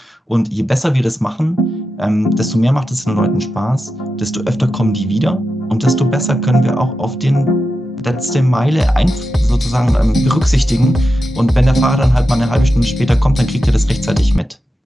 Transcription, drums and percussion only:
8.80 kick loud
8.80 tambourine medium
9.07 tambourine medium
9.22 tambourine soft
9.34 kick loud
9.34 tambourine medium
9.49 tambourine soft
9.61 tambourine medium
9.75 tambourine soft
9.88 kick loud
9.88 tambourine soft
10.02 tambourine soft
10.15 tambourine medium
10.28 tambourine soft
10.41 kick loud
10.41 tambourine medium
10.56 tambourine soft
10.69 tambourine medium
10.82 tambourine soft
10.95 kick loud
10.95 tambourine soft
11.22 tambourine medium
11.35 tambourine soft
11.49 kick loud
11.49 tambourine medium
11.63 tambourine soft
11.75 tambourine medium
11.89 tambourine soft
12.02 kick loud
12.02 tambourine medium
12.16 tambourine soft
12.29 tambourine medium
12.43 tambourine soft
12.56 kick loud
12.56 tambourine medium
12.70 tambourine soft
12.82 tambourine medium
12.96 tambourine soft
13.09 kick loud
13.09 tambourine soft
13.36 tambourine medium
13.50 tambourine soft
13.63 kick loud
13.63 tambourine medium
13.78 tambourine soft
13.90 tambourine medium
14.03 tambourine soft
14.16 kick loud
14.16 tambourine medium
14.31 tambourine soft

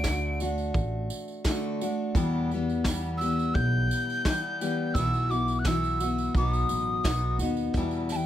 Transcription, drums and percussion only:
0.04 kick medium
0.04 snare medium
0.04 tambourine medium
0.40 tambourine medium
0.58 tambourine soft
0.74 kick medium
0.74 tambourine soft
1.10 tambourine medium
1.28 tambourine soft
1.44 kick medium
1.44 snare medium
1.44 tambourine medium
1.81 tambourine medium
2.15 kick medium
2.15 tambourine medium
2.51 tambourine soft
2.69 tambourine soft
2.84 kick medium
2.84 snare medium
2.84 tambourine medium
3.21 tambourine medium
3.39 tambourine soft
3.55 kick medium
3.55 tambourine soft
3.91 tambourine medium
4.10 tambourine soft
4.25 kick medium
4.25 snare loud
4.25 tambourine medium
4.61 tambourine medium
4.95 kick medium
4.95 tambourine medium
5.14 tambourine soft
5.31 tambourine soft
5.48 tambourine soft
5.64 kick medium
5.64 snare medium
5.64 tambourine medium
5.84 tambourine soft
6.00 tambourine medium
6.18 tambourine soft
6.35 kick medium
6.35 tambourine soft
6.53 tambourine soft
6.69 tambourine medium
7.04 kick medium
7.04 snare medium
7.04 tambourine loud
7.39 tambourine medium
7.57 tambourine soft
7.73 kick medium
7.73 snare soft
7.73 tambourine soft
7.91 tambourine soft
8.09 snare soft
8.09 tambourine medium

